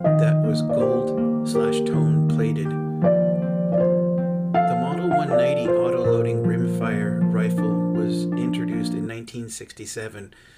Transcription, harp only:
X:1
M:4/4
L:1/8
Q:1/4=80
K:Bb
V:1 name="Harp"
E, B, G B, G E, B, G | F, C F C A F A F | B,, F, B, F, D F D B, |]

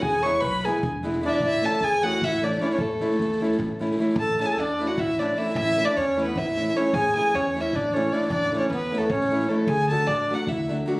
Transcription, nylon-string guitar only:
X:1
M:7/8
L:1/8
Q:1/4=152
K:A
V:1 name="Nylon-string guitar"
z [E,G,B,E] z [E,G,B,E] z [E,G,B,E] [E,G,B,E] | z [E,A,CE] z [E,A,CE] z [E,A,CE] [E,A,CE] | z [E,A,CE] z [E,A,CE] z [E,A,CE] [E,A,CE] | z [E,A,CE] z [E,A,CE] z [E,A,CE] [E,A,CE] |
z [E,A,CE] z [E,A,CE] z [E,A,CE] [E,A,CE] | z [E,A,CE] z [E,A,CE] z [E,A,CE] [E,A,CE] | z [E,A,CE] z [E,A,CE] z [E,A,CE] [E,A,CE] | z [F,A,DF] z [F,A,DF] z [F,A,DF] [F,A,DF] |]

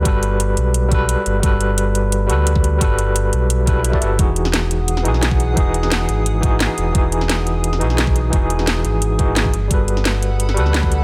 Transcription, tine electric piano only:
X:1
M:4/4
L:1/16
Q:1/4=174
K:E
V:1 name="Tine electric piano"
[=G,FAB]8- [G,FAB]2 [G,FAB]6 | [=G,FAB]8- [G,FAB]2 [G,FAB]6 | [=G,FAB]8- [G,FAB]2 [G,FAB]3 [G,FA=d] [G,FAB]2 | [E,DFG]8- [E,DFG]2 [E,DFG]6 |
[E,DFG]8- [E,DFG]2 [E,DFG]6 | [E,DFG]8- [E,DFG]2 [E,DFG]6 | [E,DFG]8- [E,DFG]2 [E,DFG]4 z2 | [=G,FAB]8- [G,FAB]2 [G,FAB]6 |]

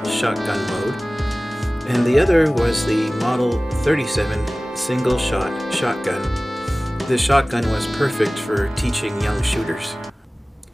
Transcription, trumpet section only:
X:1
M:4/4
L:1/8
Q:"Swing 16ths" 1/4=95
K:Am
V:1 name="Trumpet section"
[^G,DE]6- [G,DE] z | [GAc]8- | [GAc]6- [GAc] z | [^G,DE]8 |]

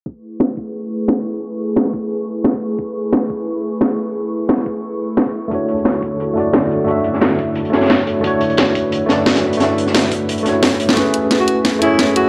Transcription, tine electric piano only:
X:1
M:4/4
L:1/8
Q:1/4=176
K:A
V:1 name="Tine electric piano"
z8 | z8 | z8 | z8 |
[A,DFc]4- [A,DFc] [A,DFd]3 | [A,DFe]4- [A,DFe] [A,DFc]3 | [A,DFc]4- [A,DFc] [A,DFd]3 | [A,DFe]4- [A,DFe] [A,DFc]3 |
[A,CGB]4- [A,CGB] [A,CGc]3 |]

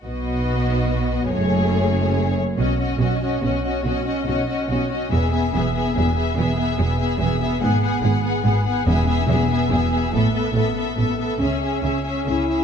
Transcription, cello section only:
X:1
M:3/4
L:1/8
Q:1/4=143
K:Bmix
V:1 name="Cello section" clef=bass
B,,6 | F,,4- F,, z | B,,2 B,,2 B,,2 | B,,2 B,,2 B,,2 |
E,,2 E,,2 E,,2 | E,,2 E,,2 E,,2 | G,,2 G,,2 G,,2 | E,,2 E,,2 E,,2 |
A,,2 A,,2 A,,2 | C,2 C,2 C,2 |]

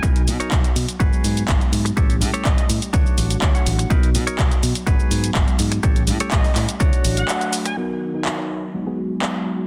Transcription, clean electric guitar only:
X:1
M:4/4
L:1/16
Q:1/4=124
K:B
V:1 name="Clean electric guitar"
[DAB]2 z [DAc]3 z2 [FGB]4 z4 | [=G=Ac]2 z [GAc]3 z2 [=DFc]4 =d f3 | [DAB]2 z [DAc]3 z2 [FGB]4 z4 | [=G=Ac]2 z [GAc]3 z2 [=DFc]4 z4 |
[B,DA]2 z [B,DA] z [B,Dc]2 z2 [B,FG] z2 [B,FG] z3 |]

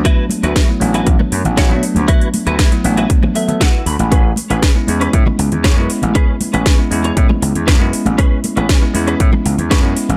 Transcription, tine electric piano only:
X:1
M:4/4
L:1/16
Q:1/4=118
K:A
V:1 name="Tine electric piano"
[F,A,B,D]4- [F,A,B,D] [F,A,B,E] [F,A,B,D]6- [F,A,B,D] [F,A,B,D]3- | [F,A,B,D]4- [F,A,B,D] [F,A,B,E] [F,A,B,D]4 [F,A,B,A] [F,A,B,A] z4 | z4 z [G,B,CE] [G,B,CE]6- [G,B,CE] [G,B,CE]3- | [G,B,CE]4- [G,B,CE] [G,B,CE] [G,B,CE]6- [G,B,CE] [G,B,CE]3- |
[G,B,CE]4- [G,B,CE] [G,B,CE] [G,B,CE]6- [G,B,CE] [G,B,CE]3 |]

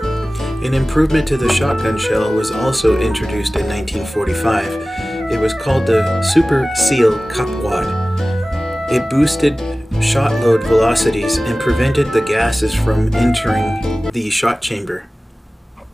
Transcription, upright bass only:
X:1
M:4/4
L:1/8
Q:"Swing" 1/4=170
K:Em
V:1 name="Upright bass" clef=bass
A,,,4 E,,,4 | F,,,4 C,,4 | B,,,2 B,,,2 C,,2 ^D,,2 | E,,4 B,,,4 |
F,,4 ^C,,4 | B,,,4 F,,4 | E,,4 B,,,4 | [K:Am] A,,,4 E,,,4 |
D,,2 D,,2 C,,2 B,,,2 | A,,,4 G,,,2 F,,,2 |]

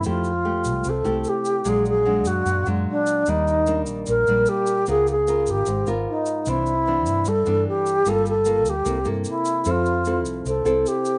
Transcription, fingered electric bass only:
X:1
M:4/4
L:1/8
Q:1/4=150
K:Flyd
V:1 name="Fingered electric bass" clef=bass
F,,3 C,, C,, C,, z2 | _B,,,3 ^F,, F,, F,, z2 | _E,,3 _B,,, B,,, B,,, z2 | _D,,3 _A,,, A,,, A,,, z2 |
C,,3 G,, G,, G,, z2 | G,,,3 D,, C,, G,, z2 | F,,3 C,, C,, C,, z2 |]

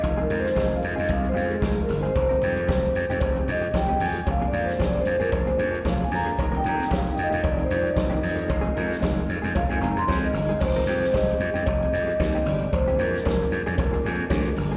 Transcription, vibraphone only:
X:1
M:4/4
L:1/16
Q:"Swing 16ths" 1/4=114
K:Fdor
V:1 name="Vibraphone"
(3e2 B2 c2 (3e2 f2 e2 (3f2 c2 A2- (3A2 B2 c2- | c8- c z e2 g2 a2 | (3f2 d2 c2 (3d2 c2 B2 c2 z2 f a b2- | b g b g f g e2 d c d e4- e- |
e4- e z3 f a b c'2 e3 | c4 e4 e6 d2 | c2 z12 z2 |]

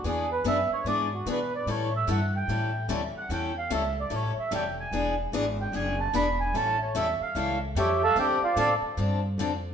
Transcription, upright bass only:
X:1
M:4/4
L:1/8
Q:"Swing" 1/4=148
K:Aphr
V:1 name="Upright bass" clef=bass
E,,2 ^F,, z ^G,,2 =B,,2 | A,,2 G,,2 A,,2 D,, z | E,,2 ^C,,2 A,,, z F,,,2 | E,,,2 ^G,,,2 ^F,,,2 E,,,2 |
A,,,2 E,, z ^C,,2 F,,2 | D,, z A,, z G,,2 F,,2 |]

